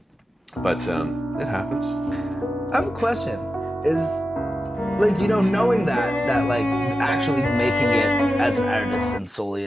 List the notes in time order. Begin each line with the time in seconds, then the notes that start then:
0.56 B1
0.96 D4
1.34 E4
1.71 D4
2.07 F#2
2.42 B3
2.78 F#1
3.15 E4
3.54 F#4
3.95 E4
4.36 C#2
4.78 G3 A#3
5.18 B1 F#3
5.58 F#4
5.96 D4 B4 D5
6.33 A1 C#4
6.72 F#4
7.08 C#4 C#5 F#5
7.44 G1 D4
7.83 B4
8.18 C#4 C#5
8.57 B3 B4
8.93 D2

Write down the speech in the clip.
But um, it happens. I have a question. Is like you know knowing that that like actually making it as an artist and solely